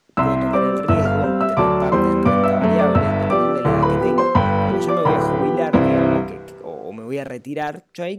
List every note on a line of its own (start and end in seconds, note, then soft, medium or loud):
0.17 0.47 C2 medium
0.17 0.47 C3 medium
0.17 0.51 E5 medium
0.17 0.51 C6 medium
0.17 0.45 E6 medium
0.54 0.72 G3 soft
0.54 0.73 C4 soft
0.54 0.73 C5 soft
0.54 0.86 D5 medium
0.54 0.86 D6 medium
0.89 1.18 G1 medium
0.89 1.18 G2 medium
0.89 1.05 E5 medium
0.89 1.05 E6 medium
1.05 1.38 F5 medium
1.05 1.38 F6 medium
1.23 1.42 G3 soft
1.23 1.42 C4 soft
1.23 1.42 C5 medium
1.40 1.57 E5 medium
1.40 1.57 E6 medium
1.57 1.85 D2 medium
1.57 1.86 F#3 medium
1.57 1.90 D5 medium
1.57 1.90 A5 medium
1.57 1.90 D6 medium
1.92 2.19 E2 medium
1.92 2.20 G3 medium
1.92 2.24 C5 medium
1.92 2.19 C6 medium
2.25 2.54 G2 medium
2.25 2.55 B3 medium
2.25 2.43 D5 medium
2.25 2.43 D6 medium
2.43 2.76 E5 medium
2.43 2.76 E6 medium
2.61 2.89 F#2 medium
2.61 2.90 A3 medium
2.79 2.95 D5 medium
2.79 2.96 D6 medium
2.95 3.25 G1 medium
2.95 3.25 G2 medium
2.95 3.28 E5 medium
2.95 3.23 E6 loud
3.30 3.49 F3 medium
3.30 3.49 B3 soft
3.30 3.50 G4 medium
3.30 3.79 D5 medium
3.30 3.80 D6 medium
3.65 3.95 D1 medium
3.65 3.94 D2 medium
3.82 4.15 B4 medium
3.82 4.10 B5 medium
4.00 4.19 F3 medium
4.00 4.20 B3 medium
4.00 4.20 G4 medium
4.18 4.35 C5 medium
4.18 4.35 C6 medium
4.35 4.65 G1 medium
4.35 4.65 G2 loud
4.35 4.85 B4 medium
4.35 4.85 G5 medium
4.35 4.85 B5 medium
4.70 4.89 F3 medium
4.70 4.90 B3 medium
4.70 4.90 G4 medium
4.88 5.05 D5 medium
4.88 5.06 D6 medium
5.05 5.35 D1 medium
5.05 5.35 D2 medium
5.05 5.72 B4 medium
5.05 5.72 G5 medium
5.05 5.61 B5 medium
5.40 5.59 F3 soft
5.40 5.60 B3 soft
5.40 5.60 G4 medium
5.73 6.13 C2 loud
5.73 6.14 G2 medium
5.73 6.14 E3 medium
5.73 6.14 G3 medium
5.73 6.14 C4 medium
5.73 6.14 E4 medium
5.73 6.14 C6 medium